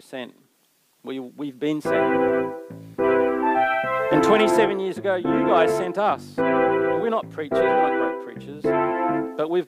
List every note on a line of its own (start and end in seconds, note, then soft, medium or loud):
1.85 2.07 A1 loud
1.85 2.39 C4 medium
1.85 2.39 E4 medium
1.85 2.40 G4 medium
1.85 2.40 B4 medium
2.13 2.47 A1 loud
2.70 2.92 A1 medium
2.98 3.20 C2 medium
2.98 3.52 C4 medium
2.98 3.52 E4 medium
2.98 3.53 G4 medium
2.98 3.27 B4 medium
3.42 3.54 A5 medium
3.55 3.82 E5 medium
3.55 3.82 G5 medium
3.83 4.05 C2 medium
3.83 3.97 C5 medium
3.83 3.98 E5 medium
3.99 4.10 A4 medium
3.99 4.26 C5 medium
4.11 4.33 D2 loud
4.11 4.65 C4 medium
4.11 4.66 E4 medium
4.11 4.66 F4 medium
4.11 4.66 A4 medium
4.56 4.65 D2 medium
4.96 5.18 A2 medium
5.24 5.46 D3 loud
5.24 5.79 C4 medium
5.24 5.79 E4 medium
5.24 5.79 F4 medium
5.24 5.79 A4 medium
5.69 5.78 D2 medium
6.09 6.31 G1 medium
6.37 6.59 A1 loud
6.37 6.92 C4 medium
6.37 6.92 E4 medium
6.37 6.92 G4 medium
6.37 6.92 B4 medium
6.66 7.00 A1 loud
7.23 7.44 A1 medium
7.51 7.73 C2 medium
7.51 8.05 C4 medium
7.51 8.05 E4 medium
7.51 8.05 G4 medium
7.51 7.59 A#4 medium
7.58 8.09 B4 medium
8.36 8.58 C2 medium
8.64 8.86 D2 loud
8.64 9.18 C4 medium
8.64 9.18 E4 medium
8.64 9.19 F4 medium
8.64 9.19 A4 medium
9.09 9.18 D2 medium